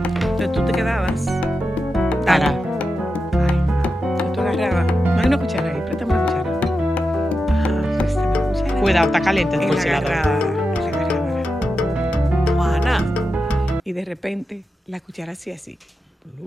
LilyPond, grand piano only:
\new Staff \with { instrumentName = "Grand piano" } { \time 4/4 \key e \minor \tempo 4 = 174 <f f' f''>8 <a a' c''>4 <f f' f''>4 <a a' c''>4 <fis fis' fis''>8~ | <fis fis' fis''>8 <a a' cis''>4 <fis fis' fis''>8 <a a' b'>8 <fis fis' fis''>4 <e e' e''>8 | <e e' e''>8 <gis gis' b'>4 <f f' f''>4 <gis gis' b'>4 <fis fis' fis''>8~ | <fis fis' fis''>8 <a a' c''>4 <f f' f''>8 <a a' c''>8 <f f' f''>4 <e e' e''>8 |
<e e' e''>8 <g g' b'>4 <e e' e''>4 <g g' b'>4 <e e' e''>8~ | <e e' e''>8 <g g' b'>4 <d d' d''>8 <fis fis' a'>8 <d d' d''>4 <d d' d''>8 | \key b \phrygian <d d' d''>4 <g g' b'>4 <d d' d''>8 <d d' d''>4 <ees b d''>8~ | <ees b d''>8 <g g' a'>4 <dis dis' dis''>4 <g g' a'>4 <e e' e''>8 |
<e e' e''>4 <g g' b'>4 <e e' e''>8 <e e' e''>4 <f f' f''>8~ | <f f' f''>8 <gis gis' b'>4 <eis eis' eis''>4 <gis gis' b'>4 <e e' e''>8 | }